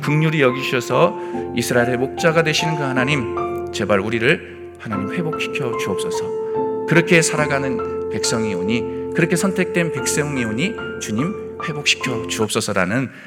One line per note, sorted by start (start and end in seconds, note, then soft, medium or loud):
0.04 2.52 F4 medium
0.04 0.90 A5 medium
0.04 0.47 C6 medium
0.48 0.92 C6 medium
0.91 1.30 A5 medium
1.33 2.52 F2 soft
1.33 2.53 C3 soft
1.33 2.53 A3 soft
1.33 1.73 G5 medium
1.75 2.13 F5 medium
2.17 2.58 G5 loud
2.56 2.61 G4 medium
2.56 3.35 F5 medium
2.56 2.99 A5 loud
2.60 4.64 F4 loud
2.96 4.11 F2 medium
2.96 4.11 F3 medium
2.96 4.11 A3 medium
2.96 3.38 C6 medium
3.36 4.51 F5 medium
3.36 4.51 D6 loud
4.92 5.47 A2 medium
4.92 5.47 E3 medium
4.92 5.47 C4 medium
4.92 4.99 B4 loud
4.92 5.71 C6 medium
4.92 5.31 E6 loud
4.98 7.34 A4 loud
5.33 5.75 E6 loud
5.73 6.11 C6 loud
6.14 6.52 A#5 medium
6.55 6.92 A2 soft
6.55 6.92 E3 soft
6.55 6.93 C4 medium
6.55 6.93 A5 medium
6.95 7.39 A#5 medium
7.37 7.94 F2 soft
7.37 7.94 C3 soft
7.37 7.95 A3 medium
7.37 7.42 B4 medium
7.37 8.22 A5 medium
7.37 7.77 C6 medium
7.41 12.18 A4 loud
7.79 8.24 E6 medium
8.24 9.51 A5 medium
8.24 9.51 F6 medium
8.67 9.07 F2 soft
8.67 9.07 C3 soft
8.67 9.07 A3 soft
9.97 12.04 F2 soft
9.97 12.04 C3 soft
9.97 12.04 A3 medium
9.97 11.21 A5 medium
9.97 10.42 F6 medium
10.36 10.82 G6 medium
10.78 11.24 F6 loud
11.18 11.58 D6 medium
11.60 12.05 D6 medium
12.01 12.44 C6 medium
12.05 12.43 F2 medium
12.05 12.44 C3 soft
12.05 12.44 A3 medium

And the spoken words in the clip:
극률이 여기셔서 이스라엘의 목자가 되시는 그 하나님, 제발 우리를 하나님 회복시켜 주옵소서. 그렇게 살아가는 백성이 오니, 그렇게 선택된 백성이 오니, 주님 회복시켜 주옵소서라는